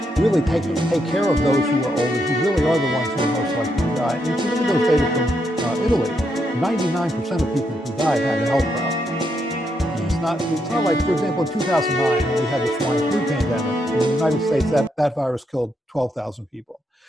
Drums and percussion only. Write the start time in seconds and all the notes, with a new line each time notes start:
0.02 shaker
0.16 kick, shaker
0.33 shaker
0.47 kick
0.63 shaker
0.76 snare, shaker
0.94 shaker
1.07 snare
1.23 shaker
1.37 kick, shaker
1.53 shaker
1.83 shaker
1.97 snare, shaker
2.14 shaker
2.27 shaker
2.44 shaker
2.57 kick, shaker
2.74 shaker
3.05 shaker
3.18 snare, shaker
3.35 shaker
3.48 snare
3.64 shaker
3.78 kick, shaker
3.96 shaker
4.09 shaker
4.25 shaker
4.38 snare, shaker
4.55 shaker
4.68 shaker
4.84 shaker
4.97 kick, shaker
5.15 shaker
5.28 kick, shaker
5.45 shaker
5.57 snare, shaker
5.75 shaker
5.88 kick, snare
6.05 shaker
6.18 kick, shaker
6.36 shaker
6.65 shaker
6.78 snare, shaker
6.96 shaker
7.09 shaker
7.25 shaker
7.39 kick, shaker
7.56 shaker
7.86 shaker
7.99 snare, shaker
8.16 shaker
8.46 shaker
8.60 kick, shaker
8.77 shaker
8.91 shaker
9.06 shaker
9.20 snare, shaker
9.38 shaker
9.50 shaker
9.67 shaker
9.80 kick, shaker
9.97 shaker
10.10 kick, shaker
10.26 shaker
10.39 snare, shaker
10.56 shaker
10.70 snare, shaker
10.86 shaker
11.00 kick, shaker
11.17 shaker
11.46 shaker
11.60 snare, shaker
11.77 shaker
11.90 shaker
12.06 shaker
12.20 kick, shaker
12.37 shaker
12.66 shaker
12.80 snare, shaker
12.98 shaker
13.11 snare, shaker
13.27 shaker
13.40 kick, shaker
13.58 shaker
13.87 shaker
14.00 snare, shaker
14.18 shaker
14.31 shaker
14.47 shaker
14.60 kick, shaker
14.77 shaker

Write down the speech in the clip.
really take mm-hmm. take care of those who are older, who really are the ones who are most likely to die. I mean, if you look at those data from uh, Italy, 99% of people who died had a health problem. Mm-hmm. It's not. It's not like, for example, in 2009 when we had the swine flu pandemic in the United States, that that virus killed 12,000 people.